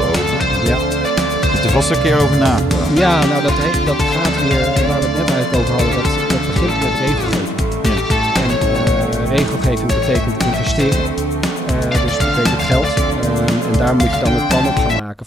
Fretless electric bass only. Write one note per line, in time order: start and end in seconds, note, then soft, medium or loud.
0.15 0.34 D2 loud
0.41 0.59 C2 medium
0.66 1.03 D2 medium
1.17 1.36 D2 loud
1.43 1.62 D2 loud
1.69 1.87 D2 loud
1.94 2.13 C2 medium
2.20 2.38 D2 loud
2.45 2.64 C2 medium
2.71 2.90 D2 medium
2.97 3.25 D2 medium
3.48 3.67 D2 loud
3.74 3.93 D2 medium
3.99 4.18 D3 medium
4.25 4.44 D2 medium
4.51 4.69 D2 loud
4.76 4.95 D2 loud
5.02 5.29 D2 loud
5.54 5.72 D2 loud
5.79 5.98 D2 medium
6.05 6.23 D3 medium
6.30 6.49 D2 loud
6.56 6.93 A1 loud
7.07 7.35 A1 loud
7.59 7.77 A1 loud
7.85 8.03 A1 medium
8.10 8.29 A2 medium
8.36 8.54 A1 medium
8.61 8.80 A1 medium
8.87 9.05 A1 loud
9.12 9.40 A1 medium
9.64 9.82 A1 medium
9.90 10.08 A1 loud
10.15 10.34 A2 medium
10.41 10.59 A1 medium
10.67 10.85 A1 medium
10.92 11.11 D2 medium
11.18 11.45 D2 medium
11.69 11.87 D2 loud
11.95 12.13 D2 medium
12.20 12.39 D3 medium
12.46 12.65 D2 medium
12.72 12.90 D2 medium
12.97 13.16 D2 loud
13.23 13.51 D2 loud
13.74 13.93 D2 loud
14.00 14.18 D2 loud
14.26 14.44 D3 loud
14.51 14.69 D2 loud
14.77 14.99 A1 loud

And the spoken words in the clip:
over. Maar Ja. Je hebt er vast een keer over nagedacht. Ja, nou dat, he- dat gaat weer eh, waar we het net eigenlijk over hadden. Dat, dat begint met regelgeving. Ja. En eh, regelgeving betekent investeren. Eh, dus betekent geld. Ehm, en daar moet je dan het plan op gaan maken